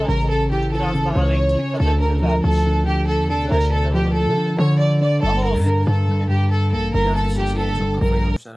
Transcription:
Already playing: clean electric guitar C#4
0.08 808-style bass A1, clean electric guitar C#3, violin section A#4
0.30 violin section A4
0.51 clean electric guitar E3, violin section G4
0.73 violin section A4
0.83 808-style bass G1
0.94 clean electric guitar C#3
1.00 808-style bass A1
1.15 808-style bass C#2, clean electric guitar C#3, violin section C#5
1.59 clean electric guitar C#4
1.80 808-style bass D2, clean electric guitar D3, violin section A4
2.01 violin section A#4
2.22 clean electric guitar F3, violin section A#4
2.44 808-style bass D2, violin section A4
2.66 clean electric guitar D3
2.87 clean electric guitar D3, violin section G4
3.08 violin section A4
3.19 808-style bass E2
3.30 clean electric guitar D4, violin section A4
3.35 808-style bass D2
3.51 808-style bass D2, clean electric guitar D3, violin section A#4
3.73 violin section A4
3.94 clean electric guitar F3, violin section G4
4.16 violin section A4
4.26 808-style bass D3
4.37 clean electric guitar D3
4.58 clean electric guitar D3, 808-style bass D3, violin section C#5
4.79 violin section D5
5.01 clean electric guitar D4, violin section D5
5.22 808-style bass G1, clean electric guitar G2, violin section A4
5.44 violin section A#4
5.55 808-style bass G2
5.66 clean electric guitar D3, violin section A#4
5.87 808-style bass G2, violin section A4
6.09 clean electric guitar G2
6.30 clean electric guitar G2, violin section G4
6.51 violin section A4
6.73 808-style bass A1, clean electric guitar A#3, violin section A4
6.94 808-style bass G1, clean electric guitar G2, violin section A#4
7.16 violin section A4
7.37 clean electric guitar D3, violin section G4
7.59 violin section A4
7.69 808-style bass F1
7.80 clean electric guitar G2
7.85 808-style bass G1
8.01 808-style bass A#1, clean electric guitar G2, violin section A#4

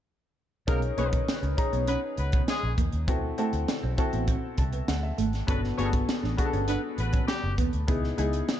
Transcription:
0.67 fingered electric bass B1, horn section A#3 A#4, clean electric guitar B3, grand piano C#4 D#4 G#4 A#4, kick, closed hi-hat
0.82 closed hi-hat
0.97 fingered electric bass B1, clean electric guitar A#3, grand piano C#4 D#4 G#4 B4, horn section C#4 C#5, closed hi-hat
1.13 muted clean electric guitar stroke, kick, closed hi-hat
1.28 snare, closed hi-hat
1.43 fingered electric bass C#2, clean electric guitar C#4, closed hi-hat
1.57 grand piano C#4 D#4 G#4 A#5, muted clean electric guitar stroke, kick, closed hi-hat
1.73 fingered electric bass B1, clean electric guitar B3, closed hi-hat
1.88 horn section B3 B4, clean electric guitar C#4, closed hi-hat
2.17 fingered electric bass C#2, horn section B3 B4, muted clean electric guitar stroke, closed hi-hat
2.32 clean electric guitar B3, kick, closed hi-hat
2.47 horn section G#3 G#4, snare, closed hi-hat
2.63 fingered electric bass A#1
2.78 fingered electric bass E2, clean electric guitar A#3, kick, closed hi-hat
2.92 fingered electric bass D#2, closed hi-hat
3.08 fingered electric bass D2, clean electric guitar B3, grand piano C4 E4 F#4 A4, kick, closed hi-hat
3.38 clean electric guitar A3, grand piano C4 E4 F#4 A4, closed hi-hat
3.53 fingered electric bass D2, muted clean electric guitar stroke, closed hi-hat
3.68 snare, closed hi-hat
3.83 fingered electric bass B1, clean electric guitar C4
3.98 grand piano C4 E4 F#4 A4, muted clean electric guitar stroke, kick, closed hi-hat
4.13 fingered electric bass A1, clean electric guitar B3, closed hi-hat
4.28 clean electric guitar C4, kick, closed hi-hat
4.58 fingered electric bass C2, grand piano A5, muted clean electric guitar stroke, kick, closed hi-hat
4.73 clean electric guitar B3, closed hi-hat
4.88 fingered electric bass D2, grand piano F#5, snare, closed hi-hat
5.03 grand piano E5
5.18 fingered electric bass G#1, clean electric guitar A3, closed hi-hat
5.33 snare, closed hi-hat
5.47 fingered electric bass G1, grand piano B3 D4 F#4 A4, horn section B3 B4, clean electric guitar C#4, kick, closed hi-hat
5.64 snare
5.77 fingered electric bass G1, grand piano B3 D4 F#4 G#4, clean electric guitar B3, horn section C#4 C#5, closed hi-hat
5.85 grand piano A4
5.93 muted clean electric guitar stroke, kick, closed hi-hat
6.09 snare, closed hi-hat
6.23 fingered electric bass A1, clean electric guitar D4, snare
6.37 grand piano B3 D4 F#4 G#4, muted clean electric guitar stroke, kick, closed hi-hat
6.45 grand piano A4
6.53 fingered electric bass G1, clean electric guitar C#4, closed hi-hat
6.68 horn section B3 B4, clean electric guitar D4, closed hi-hat
6.98 fingered electric bass A1, horn section B3 B4, muted clean electric guitar stroke, closed hi-hat
7.13 clean electric guitar C#4, kick, closed hi-hat
7.27 horn section G3 G4, snare, closed hi-hat
7.43 fingered electric bass F#1
7.58 fingered electric bass D#2, clean electric guitar B3, kick, closed hi-hat
7.73 fingered electric bass D2, closed hi-hat
7.88 fingered electric bass C#2, grand piano B3 D#4 E4 G#4, clean electric guitar B3, kick, closed hi-hat
8.04 snare
8.18 fingered electric bass C#2, clean electric guitar G#3, grand piano B3 D#4 E4 G#4, closed hi-hat
8.33 muted clean electric guitar stroke, closed hi-hat
8.48 snare, closed hi-hat

